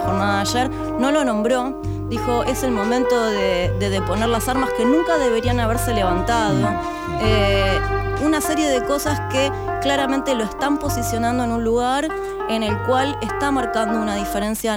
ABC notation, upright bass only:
X:1
M:3/4
L:1/8
Q:1/4=100
K:none
V:1 name="Upright bass" clef=bass
G,,,4 z2 | G,,,4 z2 | G,,,4 z2 | G,,,4 z2 |
G,,,4 z2 | G,,,4 z2 | G,,,4 z2 | G,,,4 z2 |]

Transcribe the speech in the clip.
jornada ayer, no lo nombró. Dijo, es el momento de, de deponer las armas que nunca deberían haberse levantado. Eh, una serie de cosas que claramente lo están posicionando en un lugar en el cual está marcando una diferencia